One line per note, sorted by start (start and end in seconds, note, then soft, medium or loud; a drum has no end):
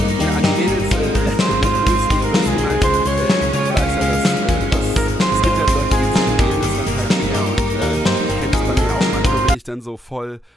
0.00 0.14 G2 medium
0.00 0.90 D#3 medium
0.00 0.19 G3 medium
0.00 0.19 A#3 medium
0.00 0.20 A#3 medium
0.00 0.20 D#4 medium
0.00 0.43 D#4 medium
0.00 0.21 G4 medium
0.00 0.96 G4 medium
0.00 0.93 A#4 medium
0.08 closed hi-hat soft
0.19 0.38 D#2 medium
0.19 0.41 G3 loud
0.19 0.41 A#3 loud
0.19 0.67 A#3 medium
0.19 0.41 D#4 loud
0.19 0.42 G4 loud
0.19 closed hi-hat medium
0.32 closed hi-hat soft
0.43 0.52 G2 loud
0.43 0.65 G3 loud
0.43 0.65 A#3 loud
0.43 0.96 D#4 medium
0.43 0.65 D#4 loud
0.43 0.65 G4 loud
0.43 snare loud
0.56 closed hi-hat soft
0.67 0.76 G1 medium
0.67 0.89 G3 medium
0.67 0.89 A#3 medium
0.67 0.96 A#3 medium
0.67 0.89 D#4 medium
0.67 0.89 G4 medium
0.67 closed hi-hat medium
0.80 0.88 G1 medium
0.80 closed hi-hat soft
0.91 1.09 G#1 loud
0.91 2.82 D#3 medium
0.91 1.13 G#3 loud
0.91 1.13 C4 loud
0.91 1.13 D#4 loud
0.91 1.13 F4 loud
0.91 kick loud
0.91 closed hi-hat medium
1.03 closed hi-hat soft
1.15 1.33 G#1 medium
1.15 1.36 G#3 medium
1.15 2.10 G#3 medium
1.15 1.37 C4 medium
1.15 1.37 F4 medium
1.15 1.41 A#4 medium
1.15 kick medium
1.15 closed hi-hat medium
1.27 closed hi-hat soft
1.38 1.60 G#3 medium
1.38 1.60 C4 medium
1.38 1.86 C4 medium
1.38 1.60 D#4 medium
1.38 1.61 G#4 medium
1.38 1.63 C5 medium
1.38 snare loud
1.51 1.60 G#1 medium
1.51 closed hi-hat soft
1.62 1.81 G#2 medium
1.62 1.84 G#3 medium
1.62 1.84 C4 medium
1.62 1.84 D#4 medium
1.62 1.84 F4 medium
1.62 3.53 F4 medium
1.62 2.19 C5 medium
1.62 kick medium
1.62 closed hi-hat medium
1.75 closed hi-hat soft
1.86 2.04 G#1 medium
1.86 2.08 G#3 medium
1.86 2.08 C4 medium
1.86 2.34 C4 medium
1.86 2.08 D#4 medium
1.86 2.08 F4 medium
1.86 kick medium
1.86 closed hi-hat medium
1.99 closed hi-hat soft
2.10 2.28 G#1 medium
2.10 2.31 G#3 medium
2.10 2.58 G#3 medium
2.10 2.32 C4 medium
2.10 2.32 D#4 medium
2.10 2.32 G4 loud
2.10 kick medium
2.10 closed hi-hat medium
2.22 2.49 A#4 medium
2.22 closed hi-hat soft
2.34 2.55 G#3 medium
2.34 2.55 C4 medium
2.34 2.87 C4 medium
2.34 2.56 D#4 medium
2.34 2.56 F4 loud
2.34 snare loud
2.46 2.55 C2 medium
2.46 2.82 G#4 medium
2.46 closed hi-hat medium
2.57 2.67 B1 medium
2.57 2.79 G#3 medium
2.57 2.81 G#3 medium
2.57 2.79 C4 medium
2.57 2.79 D#4 medium
2.57 2.80 G#4 medium
2.57 closed hi-hat medium
2.70 2.79 C2 medium
2.70 closed hi-hat soft
2.81 3.00 C#2 medium
2.81 3.03 G#3 medium
2.81 3.06 G#3 medium
2.81 3.03 C#4 medium
2.81 3.03 F4 medium
2.81 3.04 G#4 loud
2.81 3.08 C5 loud
2.81 kick loud
2.81 closed hi-hat medium
2.94 closed hi-hat soft
3.05 3.23 C#2 medium
3.05 3.27 G#3 medium
3.05 4.01 G#3 medium
3.05 3.27 C#4 medium
3.05 3.27 F4 medium
3.05 3.27 G#4 medium
3.05 3.54 C#5 medium
3.05 closed hi-hat medium
3.17 closed hi-hat soft
3.29 3.50 G#3 medium
3.29 3.51 C#4 medium
3.29 3.76 C#4 medium
3.29 3.51 F4 medium
3.29 3.51 A#4 medium
3.29 snare loud
3.41 3.50 C#2 medium
3.41 closed hi-hat soft
3.52 3.71 C#3 medium
3.52 3.74 G#3 medium
3.52 3.74 C#4 medium
3.52 3.75 F4 medium
3.52 4.77 F4 medium
3.52 3.75 G#4 medium
3.52 3.72 C#5 medium
3.52 closed hi-hat medium
3.65 closed hi-hat soft
3.71 3.79 G5 medium
3.76 3.95 C#2 medium
3.76 3.98 G#3 medium
3.76 3.98 C#4 medium
3.76 4.24 C#4 medium
3.76 3.98 F4 medium
3.76 3.98 G#4 medium
3.76 4.49 F5 medium
3.76 kick medium
3.76 closed hi-hat medium
3.89 closed hi-hat soft
4.00 4.19 C#2 medium
4.00 4.22 G#3 medium
4.00 4.48 G#3 medium
4.00 4.22 C#4 medium
4.00 4.22 F4 medium
4.00 4.22 G#4 loud
4.00 closed hi-hat medium
4.13 closed hi-hat soft
4.24 4.34 C#3 medium
4.24 4.46 G#3 medium
4.24 4.46 C#4 medium
4.24 4.77 C#4 medium
4.24 4.46 F4 medium
4.24 4.46 G#4 medium
4.24 snare loud
4.37 closed hi-hat soft
4.48 4.58 D#2 medium
4.48 4.69 G#3 medium
4.48 4.77 G#3 medium
4.48 4.70 C#4 medium
4.48 4.70 F4 medium
4.48 4.70 G#4 medium
4.48 kick medium
4.48 closed hi-hat medium
4.60 4.69 G1 medium
4.60 closed hi-hat soft
4.71 4.90 G#1 loud
4.71 6.38 D#3 medium
4.71 4.93 C4 loud
4.71 4.93 D#4 loud
4.71 4.94 F4 loud
4.71 4.94 G#4 loud
4.71 kick loud
4.71 closed hi-hat medium
4.84 closed hi-hat soft
4.95 5.14 G#1 medium
4.95 5.90 G#3 medium
4.95 5.17 C4 medium
4.95 5.17 D#4 medium
4.95 5.18 F4 medium
4.95 5.18 G#4 medium
4.95 5.07 A#4 medium
4.95 kick medium
4.95 closed hi-hat medium
5.08 closed hi-hat soft
5.19 5.41 C4 medium
5.19 5.67 C4 medium
5.19 5.41 D#4 medium
5.19 5.42 F4 medium
5.19 5.42 G#4 medium
5.19 5.43 C5 loud
5.19 snare loud
5.32 5.41 G#1 medium
5.32 closed hi-hat soft
5.43 5.62 G#2 medium
5.43 5.65 C4 medium
5.43 5.65 D#4 medium
5.43 5.65 F4 medium
5.43 6.44 F4 medium
5.43 5.65 G#4 medium
5.43 5.88 C5 medium
5.43 kick medium
5.43 closed hi-hat medium
5.56 closed hi-hat soft
5.67 5.85 G#1 medium
5.67 5.89 C4 medium
5.67 6.14 C4 medium
5.67 5.89 D#4 medium
5.67 5.89 F4 medium
5.67 5.89 G#4 medium
5.67 kick medium
5.67 closed hi-hat medium
5.80 closed hi-hat soft
5.90 6.09 G#1 loud
5.90 6.44 G#3 medium
5.90 6.12 C4 medium
5.90 6.13 D#4 medium
5.90 6.13 F4 medium
5.90 6.13 G#4 medium
5.90 6.41 G#4 medium
5.90 kick medium
5.90 closed hi-hat medium
6.03 closed hi-hat medium
6.14 6.36 C4 medium
6.14 6.44 C4 medium
6.14 6.36 D#4 medium
6.14 6.36 F4 medium
6.14 6.37 A#4 loud
6.14 snare loud
6.27 6.36 A#1 medium
6.27 closed hi-hat soft
6.38 6.48 G1 medium
6.38 6.63 D#3 medium
6.38 6.81 A#3 medium
6.38 6.82 D#4 medium
6.38 6.82 G4 medium
6.38 6.87 G4 medium
6.38 6.82 A#4 medium
6.38 kick loud
6.38 closed hi-hat medium
6.51 6.60 F#1 medium
6.51 closed hi-hat soft
6.62 6.80 G1 medium
6.62 8.52 D#3 medium
6.62 closed hi-hat medium
6.74 closed hi-hat medium
6.86 7.04 G1 medium
6.86 7.08 A#3 medium
6.86 7.81 A#3 medium
6.86 7.08 D#4 medium
6.86 7.08 G4 medium
6.86 7.08 A#4 medium
6.86 closed hi-hat medium
6.98 closed hi-hat soft
7.09 7.31 A#3 medium
7.09 7.31 D#4 medium
7.09 7.58 D#4 medium
7.09 7.32 G4 medium
7.09 7.32 A#4 medium
7.09 snare loud
7.22 7.31 G1 medium
7.22 closed hi-hat soft
7.33 7.52 G2 medium
7.33 7.55 A#3 medium
7.33 7.55 D#4 medium
7.33 7.55 G4 medium
7.33 8.58 G4 medium
7.33 7.56 A#4 medium
7.33 closed hi-hat medium
7.46 closed hi-hat soft
7.57 7.76 G2 medium
7.57 7.79 A#3 medium
7.57 7.79 D#4 medium
7.57 8.05 D#4 medium
7.57 7.79 G4 medium
7.57 7.80 A#4 medium
7.57 kick medium
7.57 closed hi-hat medium
7.70 closed hi-hat soft
7.81 8.00 D#2 medium
7.81 8.03 A#3 loud
7.81 8.28 A#3 medium
7.81 8.03 D#4 loud
7.81 8.03 G4 loud
7.81 8.04 A#4 loud
7.81 closed hi-hat medium
7.93 closed hi-hat soft
8.05 8.14 G2 loud
8.05 8.27 A#3 loud
8.05 8.27 D#4 loud
8.05 8.58 D#4 medium
8.05 8.27 G4 loud
8.05 8.27 C5 loud
8.05 snare loud
8.17 closed hi-hat medium
8.29 8.38 G1 medium
8.29 8.50 A#3 medium
8.29 8.58 A#3 medium
8.29 8.51 D#4 medium
8.29 8.51 G4 medium
8.29 8.51 A#4 medium
8.29 closed hi-hat medium
8.41 8.50 G1 medium
8.41 closed hi-hat soft
8.53 8.71 G#1 medium
8.53 9.55 D#3 medium
8.53 8.74 C4 loud
8.53 8.75 D#4 loud
8.53 8.75 F4 loud
8.53 8.75 G#4 loud
8.53 kick loud
8.53 closed hi-hat medium
8.65 closed hi-hat medium
8.76 8.95 G#1 medium
8.76 9.55 G#3 medium
8.76 8.98 C4 medium
8.76 8.98 D#4 medium
8.76 8.98 F4 medium
8.76 8.99 G#4 medium
8.76 9.27 A#4 medium
8.76 kick medium
8.76 closed hi-hat medium
8.89 closed hi-hat medium
9.00 9.22 C4 medium
9.00 9.47 C4 medium
9.00 9.22 D#4 medium
9.00 9.22 F4 medium
9.00 9.23 G#4 medium
9.00 snare loud
9.12 9.21 G#1 loud
9.12 closed hi-hat soft
9.24 9.42 G#2 medium
9.24 9.46 C4 medium
9.24 9.46 D#4 medium
9.24 9.55 F4 medium
9.24 9.46 F4 medium
9.24 9.46 G4 medium
9.24 9.49 C5 medium
9.24 kick loud
9.24 closed hi-hat medium
9.37 closed hi-hat soft
9.48 9.55 G#1 medium
9.48 9.55 C4 medium
9.48 9.55 D#4 medium
9.48 9.55 F4 medium
9.48 9.55 G#4 medium
9.48 9.55 F5 loud
9.48 kick medium
9.48 closed hi-hat medium